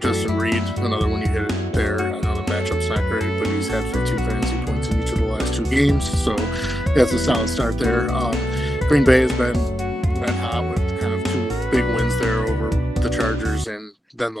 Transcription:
<<
  \new Staff \with { instrumentName = "Alto saxophone" } { \time 4/4 \key b \minor \tempo 4 = 123 a'8 e'4 fis'2 r8 | fis'8 fis'8 a'4 b'8 a'4 a'8 | b'8 fis'4 a'2 r8 | g'8 g'8 b'4 cis''8 b'4 r8 |
fis'8 fis'8 a'4 b'8 a'4 r8 | fis'8 fis'4. a'4 a'8 b'8~ | b'2. r4 | }
  \new Staff \with { instrumentName = "FM electric piano" } { \time 4/4 \key b \minor <a e' fis' d''>2.~ <a e' fis' d''>8 <a cis' fis' b' cis''>8~ | <a cis' fis' b' cis''>2. <a cis' fis' cis''>4 | <b d' fis' d''>2. <b d' fis' d''>4 | <g b e' b'>2~ <g b e' b'>8 <g b e' b'>4. |
<a d' fis' b'>2.~ <a d' fis' b'>8 <a cis' fis' cis''>8~ | <a cis' fis' cis''>2.~ <a cis' fis' cis''>8 r8 | <b d' fis' d''>2~ <b d' fis' d''>8 <b d' fis' d''>4. | }
  \new Staff \with { instrumentName = "FM electric piano" } { \clef bass \time 4/4 \key b \minor r1 | r1 | b,4. r2 r8 | e4. r2 r8 |
b,4. r2 r8 | r1 | b,4. r2 r8 | }
  \new Staff \with { instrumentName = "Clean electric guitar" } { \time 4/4 \key b \minor e8 a8 e'8 a8 e'8 a8 e'8 fis8 | fis8 a8 cis'8 a8 cis'8 a8 cis'8 fis'8 | fis8 b8 d'8 b8 d'8 b8 d'8 fis'8 | e8 b8 e'8 b8 e'8 b8 e'8 g'8 |
a8 a8 d'8 a8 d'8 a8 d'8 fis8 | fis8 a8 cis'8 a8 cis'8 a8 cis'8 fis'8 | fis8 b8 d'8 b8 d'8 b8 d'8 fis'8 | }
  \new Staff \with { instrumentName = "Fretless electric bass" } { \clef bass \time 4/4 \key b \minor fis,8 fis,8 fis,8 g,8 fis,8 fis,8 fis,8 fis,8~ | fis,8 fis,8 fis,8 e,8 fis,8 fis,8 fis,8 a,,8 | b,,8 b,,8 b,,8 cis,8 b,,8 b,,8 b,,8 d,8 | e,,8 e,,8 e,,8 fis,,8 e,,8 e,,8 e,,8 a,,8 |
b,,8 b,,8 b,,8 cis,8 b,,8 b,,8 b,,8 fis,,8~ | fis,,8 fis,8 fis,8 e,8 fis,8 fis,8 fis,8 a,,8 | b,,8 b,,8 b,,8 cis,8 b,,8 b,,8 b,,8 d,8 | }
  \new DrumStaff \with { instrumentName = "Drums" } \drummode { \time 4/4 hh8 hh16 hh16 <hh sn>8 hh8 <hh bd>8 <hh bd>8 <hh sn>8 <hho bd>16 hh16 | hh8 <hh bd>16 hh16 <hh sn>8 hh8 <hh bd>8 hh8 <hh sn>8 hho16 hh16 | hh8 hh16 hh16 <hh sn>8 hh8 <hh bd>8 <hh bd>8 <hh sn>8 hho16 hh16 | <hh bd>8 <hh bd>16 hh16 <hh sn>8 hh8 <hh bd>8 hh8 <hh sn>8 hho16 hh16 |
hh8 hh16 hh16 <hh sn>8 hh8 <hh bd>8 <hh bd>8 <hh sn>8 <hho bd>16 hh16 | hh8 <hh bd>16 hh16 <hh sn>8 hh8 <hh bd>8 hh8 <hh sn>8 hho16 hh16 | hh8 hh16 hh16 <hh sn>8 hh8 <hh bd>8 <hh bd>8 <hh sn>8 hho16 hh16 | }
>>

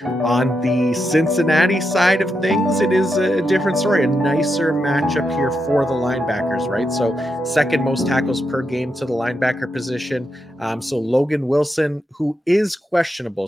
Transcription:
<<
  \new Staff \with { instrumentName = "Upright piano" } { \time 4/4 \key fis \minor \tempo 4 = 89 << { fis''8 r2. r8 | a''8 r2. r8 | gis''8 r2. r8 | <fis, cis a cis' fis' gis'>1 | } \\ { r16 d''16 b'16 fis''16 d''16 b'16 fis16 fis''16 d''16 b'16 fis16 fis''16 d''16 b'16 fis16 fis''16 | r16 d''16 b'16 a''16 d''16 b'16 d16 a''16 d''16 b'16 d16 a''16 d''16 b'16 d16 a''16 | r16 e''16 b'16 gis''16 e''16 b'16 b,16 gis''16 e''16 b'16 b,16 gis''16 e''16 b'16 b,16 gis''16 | r1 | } >> }
  \new Staff \with { instrumentName = "Upright piano" } { \clef bass \time 4/4 \key fis \minor \tuplet 3/2 { b,8 b4 r4 fis8 b8 fis4 r4 fis8 } | \tuplet 3/2 { g,8 b4 r4 d8 b8 d4 r4 d8 } | \tuplet 3/2 { e,8 b4 r4 b,8 b8 b,4 r4 b,8 } | r1 | }
>>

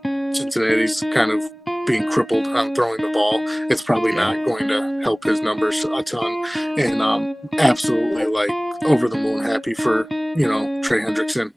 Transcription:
\new Staff \with { instrumentName = "Clean electric guitar" } { \time 7/8 \key cis \mixolydian \tempo 4 = 92 cis'4 dis'8 dis'4 eis'8 dis'8 | cis'4 dis'8 dis'4 eis'8 dis'8 | cis'4 dis'8 dis'4 eis'8 dis'8 | cis'4 dis'8 dis'4 eis'8 dis'8 |
cis'4 dis'8 dis'8 cis'4 dis'8 | }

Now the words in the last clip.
Cincinnati's kind of being crippled on throwing the ball, it's probably yeah. not going to help his numbers a ton. And um, absolutely like over the moon happy for you know Trey Hendrickson.